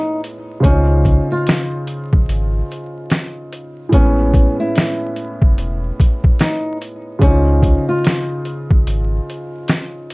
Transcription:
0.00 0.59 A2 medium
0.00 0.60 G#3 medium
0.00 0.62 B3 medium
0.00 0.63 C#4 medium
0.00 0.20 D#4 medium
0.24 closed hi-hat medium
0.60 1.19 C#2 loud
0.60 3.87 C#3 medium
0.60 3.88 C5 medium
0.60 kick medium
0.60 closed hi-hat medium
0.65 1.27 C#4 medium
0.65 3.89 D#4 medium
0.65 3.91 F4 medium
1.05 kick medium
1.05 closed hi-hat soft
1.32 2.50 F4 medium
1.47 snare loud
1.47 closed hi-hat medium
1.87 closed hi-hat medium
2.13 2.26 A#1 medium
2.13 kick medium
2.29 2.62 G#1 medium
2.29 closed hi-hat medium
2.72 closed hi-hat medium
3.10 snare loud
3.10 closed hi-hat medium
3.53 closed hi-hat medium
3.89 4.47 A1 loud
3.89 7.16 A2 medium
3.89 7.17 G#3 soft
3.89 kick loud
3.89 closed hi-hat medium
3.94 7.18 B3 medium
3.94 4.56 C#4 medium
3.94 7.19 C#4 medium
4.34 kick medium
4.34 closed hi-hat medium
4.60 5.79 E4 medium
4.75 snare loud
4.75 closed hi-hat medium
5.16 closed hi-hat medium
5.42 5.55 F#1 medium
5.42 kick medium
5.58 5.91 E1 loud
5.58 closed hi-hat medium
6.00 kick medium
6.00 closed hi-hat medium
6.24 kick medium
6.39 6.77 D#4 medium
6.39 snare loud
6.39 closed hi-hat medium
6.82 closed hi-hat medium
7.19 7.76 C#2 loud
7.19 10.13 C#3 medium
7.19 7.84 C#4 loud
7.19 10.13 C5 medium
7.19 kick loud
7.19 closed hi-hat medium
7.24 10.13 D#4 medium
7.24 10.13 F4 medium
7.63 kick medium
7.63 closed hi-hat medium
7.89 9.08 F4 medium
8.04 snare loud
8.04 closed hi-hat loud
8.45 closed hi-hat medium
8.71 8.83 A#1 medium
8.71 kick loud
8.86 9.20 G#1 medium
8.86 closed hi-hat medium
9.30 closed hi-hat medium
9.68 snare loud
9.68 closed hi-hat medium

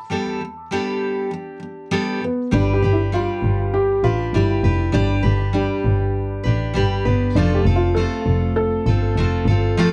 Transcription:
0.00 1.88 A5 medium
0.10 0.40 G3 medium
0.10 0.41 B3 medium
0.10 0.42 D4 medium
0.10 0.42 G4 medium
0.10 0.42 A4 medium
0.41 0.65 G3 soft
0.71 1.31 G3 medium
0.71 1.33 B3 medium
0.71 1.91 D4 medium
0.71 1.92 G4 medium
0.71 1.33 A4 medium
1.31 1.56 G3 medium
1.31 1.57 B3 medium
1.60 1.85 G3 soft
1.60 1.87 B3 medium
1.91 2.20 G3 medium
1.91 2.22 B3 medium
1.91 2.22 D4 medium
1.91 2.23 G4 medium
1.91 2.23 A4 medium
2.21 2.46 G3 soft
2.21 2.48 B3 medium
2.21 2.55 B3 medium
2.51 2.78 G1 loud
2.51 2.82 G3 medium
2.51 2.83 D4 medium
2.51 2.74 D4 medium
2.51 2.83 G4 medium
2.51 2.81 B4 medium
2.74 2.94 G4 medium
2.82 3.20 G1 medium
2.82 3.12 D4 soft
2.82 3.13 G4 soft
2.82 3.13 B4 medium
2.93 2.98 E4 medium
3.12 4.03 G3 medium
3.12 4.04 D4 medium
3.12 3.76 F4 medium
3.12 4.04 G4 medium
3.12 4.02 B4 medium
3.43 4.03 G1 medium
3.74 4.05 G4 loud
4.04 4.28 A1 medium
4.04 4.34 D4 soft
4.04 4.35 F4 loud
4.04 4.35 G4 soft
4.04 4.34 B4 medium
4.34 4.59 G1 medium
4.34 4.64 G3 medium
4.34 4.65 D4 medium
4.34 4.96 E4 medium
4.34 4.64 G4 medium
4.34 4.63 B4 medium
4.64 4.89 F1 medium
4.64 4.92 D4 soft
4.64 4.93 G4 soft
4.64 4.93 B4 medium
4.92 5.19 G1 loud
4.92 5.23 G3 medium
4.92 5.24 D4 medium
4.92 5.53 D4 loud
4.92 5.24 G4 medium
4.92 5.21 B4 medium
5.23 5.62 G1 loud
5.23 5.53 D4 soft
5.23 5.53 G4 soft
5.23 5.54 B4 medium
5.53 6.44 G3 medium
5.53 6.45 D4 medium
5.53 6.71 D4 medium
5.53 6.44 G4 medium
5.53 6.42 B4 medium
5.85 6.34 G1 medium
6.43 6.70 A1 medium
6.43 6.74 D4 medium
6.43 6.75 G4 medium
6.43 6.74 B4 medium
6.74 7.00 G1 medium
6.74 7.04 G3 medium
6.74 7.05 D4 medium
6.74 7.05 G4 medium
6.74 7.04 B4 medium
7.05 7.31 G1 medium
7.05 7.36 B3 medium
7.05 7.37 D4 soft
7.05 7.36 G4 soft
7.05 7.35 B4 soft
7.36 7.60 F1 loud
7.36 7.66 F3 medium
7.36 7.66 A3 medium
7.36 7.66 C4 medium
7.36 7.56 D4 loud
7.36 7.67 F4 medium
7.36 7.65 A4 medium
7.55 7.60 G4 medium
7.66 8.03 F1 loud
7.66 7.96 C4 soft
7.66 7.97 F4 soft
7.66 7.96 A4 medium
7.76 7.94 F4 medium
7.95 8.86 A3 medium
7.95 8.87 C4 medium
7.95 8.51 A4 loud
7.99 8.87 F4 medium
7.99 8.85 A4 medium
8.26 8.75 F1 loud
8.56 9.93 A4 loud
8.86 9.11 G1 medium
8.86 9.17 C4 soft
8.86 9.17 F4 soft
8.86 9.16 A4 medium
9.16 9.41 F1 medium
9.16 9.47 A3 medium
9.16 9.47 C4 medium
9.16 9.48 F4 medium
9.20 9.46 A4 medium
9.46 9.71 G1 medium
9.46 9.78 F4 medium
9.46 9.77 A4 medium
9.51 9.78 C4 medium
9.77 9.93 F3 medium
9.77 9.93 A3 medium
9.77 9.93 C4 medium
9.77 9.93 F4 medium
9.77 9.93 A4 medium

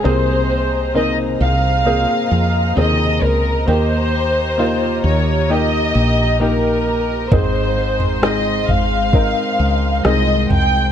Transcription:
0.00 3.64 G#4 medium
0.00 3.64 C5 soft
0.04 1.37 C2 medium
0.04 0.50 C3 medium
0.04 1.37 C3 medium
0.04 0.50 D#3 medium
0.04 0.91 A#3 medium
0.04 0.50 A#3 medium
0.04 0.91 C4 medium
0.04 0.49 C4 medium
0.04 0.91 G#4 medium
0.04 0.48 G#4 medium
0.04 0.96 C5 medium
0.04 10.91 D#5 medium
0.04 7.28 A#5 medium
0.49 0.94 A#3 soft
0.49 0.95 C4 soft
0.49 0.95 G#4 soft
0.95 1.86 C3 medium
0.95 1.85 D#3 medium
0.95 1.81 A#3 medium
0.95 1.86 A#3 medium
0.95 1.82 C4 soft
0.95 1.86 C4 medium
0.95 1.82 D#4 medium
0.95 1.87 G#4 medium
0.95 1.16 D#5 medium
1.41 2.05 C2 medium
1.41 2.74 F5 medium
1.85 2.32 D#3 soft
1.85 2.72 A#3 medium
1.85 2.31 A#3 soft
1.85 2.73 C4 soft
1.85 2.30 C4 soft
1.85 2.73 G#4 medium
1.85 2.29 G#4 soft
2.30 2.74 F2 medium
2.30 2.75 A#3 soft
2.30 2.76 C4 soft
2.30 2.75 G#4 soft
2.75 3.19 D#2 medium
2.75 3.22 C3 medium
2.75 3.22 D#3 medium
2.75 3.22 A#3 medium
2.75 3.64 A#3 soft
2.75 3.22 C4 medium
2.75 3.64 C4 soft
2.75 3.21 G#4 medium
2.75 3.64 G#4 medium
2.75 3.23 D#5 medium
3.21 3.64 C#2 medium
3.21 3.67 A#3 soft
3.21 3.68 C4 soft
3.21 3.68 G#4 soft
3.21 3.68 A#4 medium
3.67 5.00 D#2 medium
3.67 5.01 D#3 medium
3.67 4.14 D#3 soft
3.67 4.54 A#3 medium
3.67 4.14 A#3 medium
3.67 4.54 D#4 medium
3.67 4.13 D#4 medium
3.67 7.28 G4 soft
3.67 4.55 G4 medium
3.67 4.13 G4 medium
3.67 7.28 A#4 soft
3.67 5.01 C5 medium
4.14 4.58 A#3 soft
4.14 4.59 D#4 soft
4.14 4.59 G4 soft
4.58 5.49 D#3 medium
4.58 5.45 A#3 medium
4.58 5.49 A#3 medium
4.58 5.46 D#4 soft
4.58 5.50 D#4 medium
4.58 5.46 F4 medium
4.58 5.50 G4 medium
5.04 5.91 D#2 medium
5.04 5.51 C#5 medium
5.49 5.95 D#3 soft
5.49 6.36 A#3 medium
5.49 5.95 A#3 soft
5.49 6.36 D#4 soft
5.49 5.95 D#4 soft
5.49 6.37 G4 medium
5.49 5.93 G4 medium
5.49 6.42 D#5 medium
5.94 7.28 A#1 medium
5.94 6.39 A#3 soft
5.94 6.40 D#4 soft
5.94 6.40 G4 soft
6.40 6.86 D#3 medium
6.40 6.86 A#3 medium
6.40 7.27 A#3 medium
6.40 7.27 D#4 soft
6.40 6.87 D#4 medium
6.40 7.28 G4 medium
6.40 6.85 G4 medium
6.40 7.29 A#4 medium
6.86 7.32 A#3 soft
6.86 7.31 D#4 soft
6.86 7.32 G4 soft
7.31 8.64 G#1 medium
7.31 7.77 G#2 medium
7.31 8.65 G#2 soft
7.31 7.77 D#3 medium
7.31 7.77 G#3 soft
7.31 10.91 G#3 medium
7.31 8.18 C4 medium
7.31 7.76 C4 medium
7.31 7.76 D#4 medium
7.31 8.19 D#4 soft
7.31 7.75 G#4 medium
7.31 8.19 G#4 medium
7.31 8.23 C5 medium
7.31 10.91 C5 soft
7.31 10.91 C6 medium
7.31 kick medium
7.31 floor tom medium
7.76 8.20 G#3 soft
7.76 8.21 C4 soft
7.76 8.21 D#4 soft
7.76 8.22 G#4 soft
8.00 floor tom soft
8.22 9.13 G#2 medium
8.22 9.13 D#3 medium
8.22 9.12 G#3 medium
8.22 9.12 C4 medium
8.22 9.09 C4 soft
8.22 9.13 D#4 medium
8.22 9.10 D#4 soft
8.22 9.14 G#4 medium
8.22 9.10 G#4 medium
8.22 8.69 D#5 medium
8.22 cross-stick medium
8.68 9.32 G#1 medium
8.68 10.05 F5 medium
8.68 floor tom medium
9.13 9.59 G#3 soft
9.13 9.58 C4 soft
9.13 10.00 C4 medium
9.13 9.58 D#4 soft
9.13 10.01 D#4 medium
9.13 9.57 G#4 soft
9.13 10.01 A#4 medium
9.13 kick medium
9.58 10.02 C#2 medium
9.58 10.03 G#3 soft
9.58 10.04 C4 soft
9.58 10.04 D#4 soft
9.58 10.04 G#4 soft
10.04 10.47 C2 medium
10.04 10.50 G#2 medium
10.04 10.50 D#3 medium
10.04 10.50 G#3 medium
10.04 10.50 C4 medium
10.04 10.91 C4 soft
10.04 10.50 D#4 medium
10.04 10.91 D#4 soft
10.04 10.48 G#4 medium
10.04 10.91 G#4 medium
10.04 10.47 D#5 medium
10.04 cross-stick medium
10.49 10.91 C2 medium
10.49 10.91 G#3 soft
10.49 10.91 C4 soft
10.49 10.91 D#4 soft
10.49 10.91 G#4 soft
10.49 10.91 G5 medium
10.49 floor tom medium

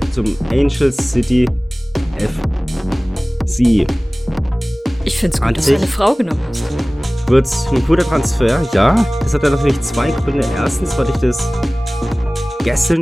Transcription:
0.00 0.38 D#1 loud
0.00 12.94 A#4 medium
0.00 kick loud
0.00 snare loud
0.00 downlifter medium
0.26 open hi-hat loud
0.40 0.62 D#1 loud
0.50 kick loud
0.65 0.86 A#1 loud
0.74 open hi-hat loud
0.99 kick loud
0.99 snare loud
1.13 1.45 D#1 loud
1.13 snare soft
1.23 open hi-hat loud
1.47 1.94 D#1 medium
1.47 kick loud
1.71 open hi-hat loud
1.95 2.32 D#1 medium
1.95 kick loud
1.95 snare loud
2.19 open hi-hat loud
2.34 2.42 D#1 loud
2.44 2.80 D#1 loud
2.44 kick loud
2.68 open hi-hat loud
2.82 3.15 F#1 medium
2.92 kick loud
2.92 snare loud
3.16 3.63 D#1 loud
3.16 open hi-hat loud
3.40 kick loud
3.65 3.77 D#1 loud
3.65 open hi-hat loud
3.79 4.25 D#1 loud
3.89 kick loud
3.89 snare loud
4.13 open hi-hat loud
4.27 4.49 D#1 loud
4.37 kick loud
4.52 4.74 A#1 loud
4.61 open hi-hat loud
4.86 kick loud
4.86 snare loud
5.00 5.33 D#1 loud
5.00 snare soft
5.10 open hi-hat loud
5.34 5.57 F1 loud
5.34 kick loud
5.58 5.81 D#2 loud
5.58 open hi-hat loud
5.82 kick loud
5.82 snare loud
6.07 open hi-hat loud
6.31 6.67 A#1 medium
6.31 kick loud
6.31 shekere soft
6.55 open hi-hat loud
6.55 shekere medium
6.68 7.02 D2 loud
6.68 12.94 F5 medium
6.68 10.11 A#5 medium
6.68 shekere medium
6.74 12.94 D6 loud
6.79 kick loud
6.79 snare loud
6.79 shekere soft
7.03 7.50 A#1 loud
7.03 open hi-hat loud
7.03 shekere medium
7.17 shekere soft
7.27 kick loud
7.27 shekere soft
7.52 7.64 A#1 loud
7.52 open hi-hat loud
7.52 shekere medium
7.66 8.12 A#1 loud
7.66 shekere soft
7.75 kick loud
7.75 snare loud
7.75 shekere soft
8.00 open hi-hat loud
8.00 shekere loud
8.15 8.37 A#1 loud
8.15 shekere medium
8.24 kick loud
8.24 shekere soft
8.39 8.61 G#1 loud
8.49 open hi-hat loud
8.49 shekere medium
8.63 shekere medium
8.73 kick loud
8.73 snare loud
8.73 shekere soft
8.87 9.20 A#1 medium
8.87 snare soft
8.97 open hi-hat loud
8.97 shekere medium
9.12 shekere soft
9.21 9.68 A#1 medium
9.21 kick loud
9.21 shekere soft
9.45 open hi-hat loud
9.45 shekere medium
9.60 shekere medium
9.69 10.06 A#1 medium
9.69 kick loud
9.69 snare loud
9.69 shekere soft
9.94 12.94 G#5 medium
9.94 open hi-hat loud
9.94 shekere loud
10.08 10.16 A#1 loud
10.08 shekere soft
10.18 10.54 A#1 loud
10.18 kick loud
10.18 shekere soft
10.42 open hi-hat loud
10.42 shekere medium
10.56 10.89 D2 loud
10.56 shekere soft
10.66 kick loud
10.66 snare loud
10.66 shekere soft
10.91 11.37 A#1 loud
10.91 open hi-hat loud
10.91 shekere medium
11.05 shekere soft
11.15 kick loud
11.15 shekere soft
11.38 11.51 A#1 loud
11.38 open hi-hat loud
11.38 shekere medium
11.53 11.99 A#1 loud
11.53 shekere medium
11.63 kick loud
11.63 snare loud
11.63 shekere soft
11.87 open hi-hat loud
11.87 shekere loud
12.02 12.24 A#1 medium
12.02 shekere medium
12.12 kick loud
12.12 shekere soft
12.26 12.48 G#1 loud
12.36 open hi-hat loud
12.36 shekere medium
12.50 shekere medium
12.60 kick loud
12.60 snare loud
12.60 shekere soft
12.74 12.94 A#1 loud
12.74 snare soft
12.84 open hi-hat loud
12.84 shekere loud

